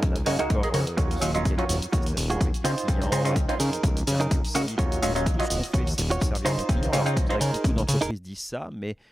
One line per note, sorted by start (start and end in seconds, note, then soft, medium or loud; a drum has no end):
0.00 0.22 C#2 medium
0.00 0.18 D#4 medium
0.00 0.18 G#4 medium
0.00 0.18 A#4 loud
0.00 kick loud
0.00 closed hi-hat medium
0.16 closed hi-hat soft
0.26 0.37 C#3 medium
0.26 0.36 G#3 medium
0.26 0.36 A#3 medium
0.26 0.36 D#4 medium
0.26 0.37 F#4 medium
0.26 muted clean electric guitar stroke soft
0.26 open hi-hat loud
0.39 0.48 C#2 soft
0.39 0.60 G#3 medium
0.39 0.60 A#3 medium
0.39 0.56 D#4 medium
0.39 0.60 D#4 medium
0.39 0.60 F#4 loud
0.39 0.57 G#4 medium
0.39 0.57 A#4 medium
0.39 closed hi-hat soft
0.50 0.61 C#2 medium
0.50 kick loud
0.50 closed hi-hat medium
0.63 0.69 G#3 medium
0.63 0.69 A#3 medium
0.63 0.69 D#4 medium
0.63 0.69 G#4 loud
0.63 closed hi-hat soft
0.73 0.85 C#3 medium
0.73 0.80 G#3 medium
0.73 0.81 A#3 medium
0.73 0.81 D#4 medium
0.73 0.81 F#4 medium
0.73 muted clean electric guitar stroke soft
0.73 open hi-hat medium
0.87 closed hi-hat soft
0.97 1.18 D#2 loud
0.97 1.19 F#3 medium
0.97 1.19 C#4 medium
0.97 1.19 D#4 medium
0.97 1.28 F4 loud
0.97 1.19 F4 medium
0.97 1.28 F#4 medium
0.97 1.29 C#5 loud
0.97 kick loud
0.97 closed hi-hat medium
0.97 cabasa soft
1.11 closed hi-hat soft
1.11 cabasa soft
1.21 1.47 D#1 loud
1.21 1.31 F#3 medium
1.21 1.32 C#4 medium
1.21 1.32 D#4 medium
1.21 1.32 F4 medium
1.21 open hi-hat loud
1.21 cabasa medium
1.34 1.55 F#3 medium
1.34 1.55 C#4 medium
1.34 1.55 D#4 medium
1.34 1.56 F4 loud
1.34 closed hi-hat soft
1.34 cabasa soft
1.45 1.56 D#2 medium
1.45 kick loud
1.45 closed hi-hat medium
1.45 cabasa soft
1.58 1.64 F#3 medium
1.58 1.64 C#4 medium
1.58 1.64 D#4 medium
1.58 1.75 F4 medium
1.58 1.64 F4 loud
1.58 1.76 F#4 medium
1.58 1.76 C#5 medium
1.58 closed hi-hat soft
1.69 1.80 D#1 medium
1.69 open hi-hat medium
1.69 cabasa medium
1.82 closed hi-hat soft
1.82 cabasa soft
1.92 2.13 D#2 loud
1.92 2.06 F4 medium
1.92 2.06 F#4 medium
1.92 2.06 C#5 medium
1.92 kick loud
1.92 closed hi-hat medium
1.92 cabasa soft
2.06 closed hi-hat soft
2.06 cabasa soft
2.17 2.36 D#1 medium
2.17 muted clean electric guitar stroke soft
2.17 open hi-hat loud
2.17 cabasa medium
2.30 2.47 F4 medium
2.30 2.47 F#4 medium
2.30 2.48 G#4 loud
2.30 closed hi-hat soft
2.30 cabasa soft
2.41 2.51 D#2 loud
2.41 kick loud
2.41 closed hi-hat medium
2.41 cabasa soft
2.54 closed hi-hat soft
2.54 cabasa soft
2.64 2.75 C#3 medium
2.64 2.71 C4 loud
2.64 2.71 C#4 medium
2.64 3.32 D#4 medium
2.64 2.71 D#4 medium
2.64 3.32 F4 medium
2.64 2.71 F4 loud
2.64 3.32 C5 loud
2.64 open hi-hat medium
2.64 cabasa medium
2.78 closed hi-hat soft
2.78 cabasa soft
2.88 3.08 C#2 loud
2.88 3.09 C4 medium
2.88 3.10 C#4 medium
2.88 3.10 D#4 medium
2.88 3.10 F4 medium
2.88 kick loud
2.88 closed hi-hat medium
2.88 cabasa soft
3.02 closed hi-hat soft
3.02 cabasa soft
3.12 3.37 C#3 loud
3.12 3.22 C4 medium
3.12 3.22 C#4 medium
3.12 3.22 D#4 medium
3.12 3.22 F4 medium
3.12 open hi-hat loud
3.12 cabasa medium
3.25 3.46 C4 medium
3.25 3.46 C#4 medium
3.25 3.46 D#4 medium
3.25 3.46 F4 loud
3.25 closed hi-hat soft
3.25 cabasa soft
3.36 3.46 C#2 medium
3.36 kick medium
3.36 closed hi-hat medium
3.36 cabasa soft
3.48 3.54 C4 medium
3.48 3.54 C#4 medium
3.48 3.58 D#4 medium
3.48 3.54 D#4 medium
3.48 3.59 F4 medium
3.48 3.55 F4 loud
3.48 3.60 C5 medium
3.48 closed hi-hat soft
3.59 3.70 C#3 medium
3.59 3.99 D#4 medium
3.59 3.99 G#4 medium
3.59 3.99 A#4 loud
3.59 open hi-hat medium
3.59 cabasa medium
3.73 closed hi-hat soft
3.73 cabasa soft
3.83 4.03 C#2 loud
3.83 kick loud
3.83 closed hi-hat medium
3.83 cabasa soft
3.97 closed hi-hat soft
3.97 cabasa soft
4.07 4.27 C#3 loud
4.07 muted clean electric guitar stroke soft
4.07 open hi-hat loud
4.07 cabasa medium
4.20 4.37 D#4 medium
4.20 4.38 G#4 medium
4.20 4.38 A#4 medium
4.20 closed hi-hat soft
4.20 cabasa soft
4.31 4.42 C#2 loud
4.31 kick loud
4.31 closed hi-hat medium
4.31 cabasa soft
4.45 closed hi-hat soft
4.45 cabasa soft
4.54 4.66 C#3 loud
4.54 4.61 G#3 medium
4.54 4.62 A#3 medium
4.54 4.62 D#4 medium
4.54 4.62 F#4 loud
4.54 muted clean electric guitar stroke soft
4.54 open hi-hat medium
4.54 cabasa medium
4.68 closed hi-hat soft
4.68 cabasa soft
4.78 4.98 D#2 loud
4.78 5.00 F#3 medium
4.78 5.00 C#4 medium
4.78 5.00 D#4 medium
4.78 5.09 F4 loud
4.78 5.00 F4 medium
4.78 5.09 F#4 loud
4.78 5.09 C#5 loud
4.78 kick loud
4.78 closed hi-hat medium
4.78 cabasa soft
4.92 closed hi-hat soft
4.92 cabasa soft
5.02 5.28 D#1 loud
5.02 5.12 F#3 medium
5.02 5.13 C#4 medium
5.02 5.13 D#4 medium
5.02 5.13 F4 medium
5.02 open hi-hat loud
5.02 cabasa medium
5.15 5.36 F#3 medium
5.15 5.36 C#4 medium
5.15 5.36 D#4 medium
5.15 5.37 F4 loud
5.15 closed hi-hat soft
5.15 cabasa soft
5.26 5.37 D#2 medium
5.26 kick medium
5.26 closed hi-hat medium
5.26 cabasa soft
5.39 5.45 F#3 loud
5.39 5.45 C#4 medium
5.39 5.45 D#4 medium
5.39 5.57 F4 medium
5.39 5.45 F4 loud
5.39 5.57 F#4 medium
5.39 5.57 D#5 loud
5.39 closed hi-hat soft
5.50 5.61 D#1 medium
5.50 open hi-hat medium
5.50 cabasa medium
5.63 closed hi-hat soft
5.63 cabasa soft
5.73 5.94 D#2 loud
5.73 5.87 F4 medium
5.73 5.87 F#4 medium
5.73 5.88 C#5 medium
5.73 kick loud
5.73 closed hi-hat medium
5.73 cabasa soft
5.87 closed hi-hat soft
5.87 cabasa soft
5.97 6.18 D#1 medium
5.97 muted clean electric guitar stroke soft
5.97 open hi-hat loud
5.97 cabasa medium
6.10 6.28 F4 medium
6.10 6.28 F#4 medium
6.10 6.28 C#5 loud
6.10 closed hi-hat soft
6.10 cabasa soft
6.21 6.32 D#2 loud
6.21 kick loud
6.21 closed hi-hat medium
6.21 cabasa soft
6.35 closed hi-hat soft
6.35 cabasa soft
6.45 6.56 C#3 medium
6.45 6.52 C4 medium
6.45 6.52 C#4 medium
6.45 7.12 D#4 medium
6.45 6.52 D#4 medium
6.45 7.13 F4 medium
6.45 6.52 F4 loud
6.45 7.13 C5 loud
6.45 open hi-hat medium
6.45 cabasa medium
6.59 closed hi-hat soft
6.59 cabasa soft
6.69 6.89 C#2 loud
6.69 6.90 C4 medium
6.69 6.90 C#4 medium
6.69 6.91 D#4 medium
6.69 6.91 F4 medium
6.69 kick loud
6.69 closed hi-hat medium
6.69 cabasa soft
6.83 closed hi-hat soft
6.83 cabasa soft
6.93 7.18 C#3 loud
6.93 7.03 C4 medium
6.93 7.03 C#4 medium
6.93 7.03 D#4 medium
6.93 7.03 F4 medium
6.93 open hi-hat loud
6.93 cabasa medium
7.06 7.27 C4 medium
7.06 7.27 C#4 medium
7.06 7.27 D#4 medium
7.06 7.27 F4 loud
7.06 closed hi-hat soft
7.06 cabasa soft
7.17 7.27 C#2 medium
7.17 kick medium
7.17 closed hi-hat medium
7.17 cabasa soft
7.29 7.35 C4 medium
7.29 7.35 C#4 medium
7.29 7.39 D#4 medium
7.29 7.35 D#4 medium
7.29 7.40 F4 medium
7.29 7.36 F4 loud
7.29 7.41 C5 medium
7.29 closed hi-hat soft
7.40 7.51 C#3 medium
7.40 7.79 D#4 medium
7.40 7.80 G#4 medium
7.40 7.80 A#4 loud
7.40 open hi-hat medium
7.40 cabasa medium
7.54 closed hi-hat soft
7.54 cabasa soft
7.64 7.84 C#2 loud
7.64 kick loud
7.64 closed hi-hat medium
7.64 cabasa soft
7.78 closed hi-hat soft
7.78 cabasa soft
7.88 7.99 C#3 medium
7.88 muted clean electric guitar stroke soft
7.88 open hi-hat loud
7.88 cabasa medium
8.01 8.10 C#2 soft
8.01 8.11 D#4 medium
8.01 8.11 G#4 medium
8.01 8.11 A#4 loud
8.01 closed hi-hat soft
8.01 cabasa soft